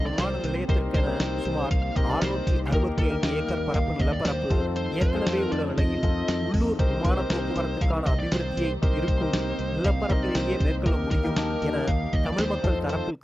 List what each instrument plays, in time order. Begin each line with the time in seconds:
Already playing: fingered electric bass C2, analog synth pad D#3 A#3 C4 G4, grand piano C4 D#4 G4 A4 A#4 C5
0.06 lead electric guitar D5
0.18 fingered electric bass C2, lead electric guitar C5, snare, closed hi-hat
0.44 fingered electric bass C2, closed hi-hat
0.68 fingered electric bass C2, grand piano C4 D#4 G4 A#4, lead electric guitar C5, analog synth pad D5, kick, closed hi-hat
0.94 fingered electric bass C2, lead electric guitar C5, kick, closed hi-hat
1.06 grand piano C4 D#4 G4 A#4
1.20 fingered electric bass C2, snare, closed hi-hat, tambourine
1.45 fingered electric bass C2, closed hi-hat
1.71 fingered electric bass C2, lead electric guitar F5, kick, closed hi-hat
1.96 fingered electric bass C2, grand piano C4 D#4 G4 A#4, lead electric guitar D#5, kick, closed hi-hat
2.10 lead electric guitar D5
2.21 fingered electric bass C2, lead electric guitar C5, snare, closed hi-hat, tambourine
2.47 fingered electric bass C2, kick, closed hi-hat
2.72 fingered electric bass D#2, analog synth pad G3, grand piano A#3 D#4 G4 A#4, lead electric guitar A#4, kick, closed hi-hat
2.98 fingered electric bass D#2, lead electric guitar A#4, kick, closed hi-hat
3.10 grand piano A#3 D#4 G4 A#4
3.23 fingered electric bass D#2, grand piano A#3 D#4 G4 A#4, snare, closed hi-hat, tambourine
3.49 fingered electric bass D#2, closed hi-hat
3.74 fingered electric bass D#2, lead electric guitar F5, kick, closed hi-hat
3.99 fingered electric bass D#2, lead electric guitar D#5, kick, closed hi-hat
4.13 lead electric guitar D5
4.25 fingered electric bass D#2, lead electric guitar C5, snare, closed hi-hat, tambourine
4.50 fingered electric bass F2, analog synth pad A3 C4 F4, grand piano C4 D#4 F4 A4, kick, closed hi-hat
4.76 lead electric guitar C5, closed hi-hat
5.01 fingered electric bass F2, lead electric guitar C5, kick, closed hi-hat
5.13 grand piano C4 D#4 F4 A4
5.26 fingered electric bass F2, snare, closed hi-hat, tambourine
5.52 fingered electric bass F2, lead electric guitar D5, closed hi-hat
5.78 fingered electric bass F2, lead electric guitar D#5, kick, closed hi-hat
6.03 fingered electric bass F2, grand piano C4 D#4 F4 A4, kick, closed hi-hat
6.28 fingered electric bass F2, snare, closed hi-hat, tambourine
6.54 fingered electric bass F2, kick, open hi-hat
6.79 fingered electric bass C2, analog synth pad D#3 A#3 G4, grand piano C4 D#4 G4 A#4, lead electric guitar C5, kick, closed hi-hat
7.05 fingered electric bass C2, lead electric guitar C5, kick, closed hi-hat
7.17 grand piano C4 D#4 G4 A#4
7.29 fingered electric bass C2, grand piano C4 D#4 G4 A#4, snare, closed hi-hat, tambourine
7.56 fingered electric bass C2, closed hi-hat
7.81 fingered electric bass C2, lead electric guitar F5, kick, closed hi-hat
8.06 fingered electric bass C2, lead electric guitar D#5, kick, closed hi-hat
8.19 lead electric guitar D5
8.32 fingered electric bass C2, lead electric guitar C5, snare, closed hi-hat, tambourine
8.57 fingered electric bass C2, closed hi-hat
8.82 fingered electric bass C2, grand piano C4 D#4 G4 A#4, lead electric guitar C5, kick, closed hi-hat
9.08 fingered electric bass C2, lead electric guitar C5, kick, closed hi-hat
9.20 grand piano C4 D#4 G4 A#4
9.33 fingered electric bass C2, snare, closed hi-hat, tambourine
9.59 fingered electric bass C2, closed hi-hat
9.84 fingered electric bass C2, lead electric guitar F5, kick, closed hi-hat
10.09 fingered electric bass C2, grand piano C4 D#4 G4 A#4, lead electric guitar D#5, kick, closed hi-hat
10.23 lead electric guitar D5
10.35 fingered electric bass C2, lead electric guitar C5, snare, closed hi-hat, tambourine
10.60 fingered electric bass C2, kick, closed hi-hat
10.86 fingered electric bass D#2, analog synth pad G3 A#3, grand piano A#3 D#4 G4 A#4, lead electric guitar A#4, kick, closed hi-hat
11.11 fingered electric bass D#2, lead electric guitar A#4, kick, closed hi-hat
11.23 grand piano A#3 D#4 G4 A#4
11.36 fingered electric bass D#2, grand piano A#3 D#4 G4 A5, snare, closed hi-hat, tambourine
11.62 fingered electric bass D#2, closed hi-hat
11.88 fingered electric bass D#2, lead electric guitar F5, kick, closed hi-hat
12.13 fingered electric bass D#2, lead electric guitar D#5, kick, closed hi-hat
12.26 lead electric guitar D5
12.38 fingered electric bass D#2, lead electric guitar C5, snare, closed hi-hat, tambourine
12.63 fingered electric bass F2, analog synth pad A3 C4 F4, grand piano C4 D#4 F4 A4, kick, closed hi-hat
12.89 lead electric guitar C5, closed hi-hat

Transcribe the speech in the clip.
விமான நிலையத்திற்கென சுமார் ஆறுநூற்றி அறுபத்தி ஐந்து ஏக்கர் பரப்பு நிலப்பரப்பு ஏற்கனவே உள்ள நிலையில் உள்ளூர் விமான போக்குவரத்துக்கான அபிவிருத்தியை இருக்கும் நிலப்பரப்பிலேயே மேற்கொள்ள முடியும் என தமிழ் மக்கள் தரப்பில்